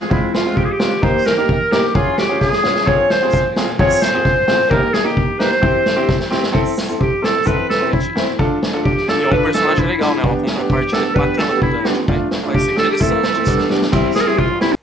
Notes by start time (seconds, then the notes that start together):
Already playing: G#4
0.10 G#3 C4 E4 F4, kick
0.34 F4, snare
0.45 G#3 C4 F4
0.55 G4 G#4, kick
0.65 G#4
0.72 G4
0.79 G#3 C4 F4, snare
1.02 A#3 D#4 G4 C5, kick
1.26 A#4, snare
1.37 A#3 D#4 G4
1.49 kick
1.72 A#3 D#4 G4, snare
1.89 G4
1.95 C#4 F4 G#4, kick
2.18 G4, snare
2.29 C#4 F4 G#4
2.41 G#4, kick, snare
2.52 snare
2.63 C#4 F4 G#4, snare
2.76 snare
2.85 C4 F4 G#4 C#5, kick
3.10 C5, snare
3.23 C4 F4 G#4
3.33 kick, snare
3.56 C4 F4 G#4, snare
3.78 C4 F4 G#4 C#5, kick
4.02 C5, snare
4.14 C4 F4 G#4
4.25 kick, snare
4.47 C4 F4 G#4 C5, snare
4.60 snare
4.70 A#3 D#4 G4 A#4, kick
4.92 G#4, snare
5.04 A#3 D#4 G4
5.17 kick
5.39 A#3 D#4 G4 C5, snare
5.52 snare
5.62 C4 E4 G4, kick
5.86 snare
5.96 C4 E4 G4
6.09 kick, snare
6.20 snare
6.31 C4 E4 G4, snare
6.43 snare
6.53 C4 E4 A4, kick
6.78 snare
6.89 C4 E4 A4
6.99 G4, kick
7.03 G4
7.22 C4 E4 A4, snare
7.45 C4 E4 A4 B4, kick
7.70 A4, snare
7.80 C4 E4 C5
7.92 E4, kick
8.16 C4 E4 C5, snare
8.39 D4 F4 A4, kick
8.62 snare
8.73 D4 F4 A4
8.84 G4, kick
8.97 snare
9.08 D4 F4 A4, snare
9.31 D4 F4 A4 B4, kick
9.54 A4, snare
9.65 D4 F4 C5
9.78 E4, kick
9.99 D4 F4 A4, snare
10.23 B3 D4 G4, kick
10.47 snare
10.57 B3 D4 G4
10.70 G4, kick
10.92 B3 D4 G4 A4, snare
11.14 B3 D4 G4 B4, kick
11.38 A4, snare
11.50 B3 D4 G4
11.60 E4, kick
11.84 B3 D4 F4 G4, snare
12.08 A3 D4 F4, kick
12.31 snare
12.43 A3 D4 F4
12.53 G4, kick
12.66 snare
12.76 A3 D4 G4 A4, snare
12.89 G4
13.00 A3 C4 E4 A4, kick
13.08 B4
13.16 A4
13.23 B4, snare
13.32 A3 C4 E4 A4
13.41 B4
13.46 G3 B3 D4 A4, kick, snare
13.58 snare
13.70 G3 B3 D4, snare
13.82 snare
13.92 G3 C4 E4, kick, crash
14.15 G#4, snare
14.21 A#4
14.27 G3 C4 E4 G#4, snare
14.38 F4, kick
14.60 G3 C4 E4, snare